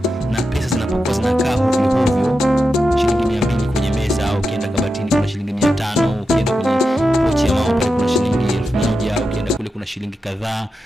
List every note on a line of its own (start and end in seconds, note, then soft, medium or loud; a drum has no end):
0.00 0.15 F#2 medium
0.04 0.28 F#3 medium
0.04 0.28 A3 medium
0.04 0.28 C4 medium
0.04 0.28 E4 medium
0.04 high bongo medium
0.04 maracas medium
0.20 0.52 B1 medium
0.20 maracas soft
0.38 0.61 F#3 medium
0.38 0.62 A3 medium
0.38 0.62 C#4 medium
0.38 0.62 D#4 medium
0.38 high bongo medium
0.38 maracas medium
0.54 0.70 D#2 medium
0.54 high bongo soft
0.54 maracas soft
0.71 1.50 E2 medium
0.71 0.95 F#3 medium
0.71 0.95 A3 medium
0.71 0.95 C#4 medium
0.71 0.96 D#4 medium
0.71 high bongo medium
0.71 low bongo medium
0.71 maracas medium
0.89 1.05 F#3 medium
0.89 high bongo soft
0.89 maracas soft
1.05 1.29 G3 medium
1.05 1.22 G3 medium
1.05 1.29 B3 medium
1.05 1.29 D4 medium
1.05 1.29 E4 medium
1.05 high bongo medium
1.05 maracas medium
1.23 1.58 B3 medium
1.23 maracas soft
1.39 1.63 G3 medium
1.39 1.63 B3 medium
1.39 1.63 D4 medium
1.39 1.63 E4 medium
1.39 high bongo medium
1.39 maracas medium
1.55 2.03 G2 medium
1.55 2.09 C4 medium
1.55 maracas soft
1.73 1.97 G3 medium
1.73 1.97 B3 medium
1.73 1.97 D4 medium
1.73 1.97 E4 medium
1.73 high bongo medium
1.73 maracas medium
1.90 maracas soft
2.06 2.85 D2 medium
2.06 2.30 G3 medium
2.06 2.30 B3 medium
2.06 2.40 B3 medium
2.06 2.30 D4 medium
2.06 2.31 E4 medium
2.06 high bongo medium
2.06 low bongo medium
2.06 maracas medium
2.24 maracas soft
2.40 2.64 A3 medium
2.40 2.72 C4 medium
2.40 2.64 C4 medium
2.40 2.64 E4 medium
2.40 2.65 F4 medium
2.40 high bongo medium
2.40 maracas medium
2.57 high bongo soft
2.57 maracas soft
2.74 2.98 A3 medium
2.74 2.98 C4 medium
2.74 2.98 E4 medium
2.74 2.98 F4 medium
2.74 3.38 F4 medium
2.74 high bongo medium
2.74 maracas medium
2.91 3.22 C#2 medium
2.91 maracas soft
3.08 3.32 G#3 medium
3.08 3.32 B3 medium
3.08 3.32 D#4 medium
3.08 3.32 F4 medium
3.08 high bongo medium
3.08 maracas medium
3.25 3.41 C#2 medium
3.25 high bongo soft
3.25 maracas soft
3.42 4.21 C2 medium
3.42 3.66 G#3 medium
3.42 3.66 B3 medium
3.42 3.66 D#4 medium
3.42 3.66 F4 medium
3.42 high bongo medium
3.42 low bongo medium
3.42 maracas medium
3.59 high bongo soft
3.59 maracas soft
3.75 3.99 A3 medium
3.75 4.00 D4 medium
3.75 4.00 E4 medium
3.75 4.00 G4 medium
3.75 high bongo medium
3.75 maracas medium
3.93 maracas soft
4.09 4.33 A3 medium
4.09 4.33 D4 medium
4.09 4.33 E4 medium
4.09 4.33 G4 medium
4.09 high bongo medium
4.09 maracas medium
4.26 4.74 G2 medium
4.26 maracas soft
4.43 4.67 A3 medium
4.43 4.67 D4 medium
4.43 4.67 E4 medium
4.43 4.67 G4 medium
4.43 high bongo medium
4.43 maracas medium
4.61 maracas soft
4.77 5.09 G2 medium
4.77 5.01 A3 medium
4.77 5.01 D4 medium
4.77 5.01 E4 medium
4.77 5.01 G4 medium
4.77 high bongo medium
4.77 low bongo medium
4.77 maracas medium
4.94 maracas soft
5.11 5.24 G1 medium
5.11 5.20 D4 medium
5.11 5.22 D4 medium
5.11 5.22 F4 medium
5.11 5.22 G4 medium
5.11 low bongo medium
5.11 maracas medium
5.62 5.74 G1 medium
5.62 5.73 D4 medium
5.62 5.71 D4 medium
5.62 5.73 F4 medium
5.62 5.73 G4 medium
5.62 low bongo medium
5.62 maracas medium
5.96 6.08 C2 medium
5.96 6.07 A#3 medium
5.96 6.07 C4 medium
5.96 6.07 E4 medium
5.96 6.05 E4 medium
5.96 low bongo medium
5.96 maracas medium
6.29 6.42 C2 medium
6.29 6.41 A#3 medium
6.29 6.41 C4 medium
6.29 6.41 E4 medium
6.29 6.38 E4 medium
6.29 low bongo medium
6.29 maracas loud
6.46 6.70 A3 medium
6.46 6.63 A3 medium
6.46 6.70 C4 medium
6.46 6.70 E4 medium
6.46 6.70 G4 medium
6.46 high bongo medium
6.46 maracas medium
6.64 7.00 C4 loud
6.64 high bongo soft
6.64 maracas soft
6.80 7.10 A3 medium
6.80 7.10 C4 medium
6.80 7.10 E4 medium
6.80 7.10 G4 medium
6.80 high bongo medium
6.80 maracas medium
6.97 7.44 C2 medium
6.97 7.33 E4 loud
6.97 maracas soft
7.14 high bongo medium
7.14 maracas medium
7.23 7.46 A3 medium
7.23 7.46 C4 medium
7.23 7.46 E4 medium
7.23 7.46 G4 medium
7.31 7.48 D4 medium
7.31 high bongo soft
7.31 maracas soft
7.47 8.26 E2 medium
7.47 7.64 C4 medium
7.47 high bongo soft
7.47 low bongo medium
7.47 maracas medium
7.56 7.82 A3 medium
7.56 7.82 C4 medium
7.56 7.82 E4 medium
7.56 7.82 G4 medium
7.65 7.81 A#3 medium
7.65 high bongo soft
7.65 maracas soft
7.82 8.45 B3 medium
7.82 high bongo medium
7.82 maracas medium
7.98 8.22 G#3 medium
7.98 8.22 B3 medium
7.98 8.22 D4 medium
7.98 8.22 F#4 medium
7.98 high bongo soft
7.98 maracas soft
8.16 high bongo medium
8.16 maracas medium
8.31 8.63 B1 medium
8.31 8.62 G#3 medium
8.31 8.62 B3 medium
8.31 8.62 D4 medium
8.31 8.62 F#4 loud
8.31 maracas soft
8.49 high bongo medium
8.49 maracas medium
8.65 8.81 B1 medium
8.65 high bongo soft
8.65 maracas soft
8.74 9.04 G#3 loud
8.74 9.04 B3 medium
8.74 9.04 D4 medium
8.74 9.04 E4 loud
8.82 9.57 A1 medium
8.82 high bongo soft
8.82 low bongo medium
8.82 maracas medium
9.00 high bongo soft
9.00 maracas soft
9.16 9.40 G#3 medium
9.16 9.40 B3 medium
9.16 9.40 C#4 medium
9.16 9.40 E4 loud
9.16 high bongo medium
9.16 maracas medium
9.33 high bongo soft
9.33 maracas soft
9.50 9.57 G#3 medium
9.50 9.57 B3 medium
9.50 9.57 C#4 medium
9.50 9.57 E4 medium
9.50 high bongo medium
9.50 maracas medium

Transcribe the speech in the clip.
na pesa zinapokuwa zinakaa hovyo hovyo shilingi mia mbili kwenye meza ukienda kabatini kuna shilingi mia tano ukienda kwenye pochi ya mama pale kuna shilingi elfu moja ukienda kule kuna shilingi kadhaa.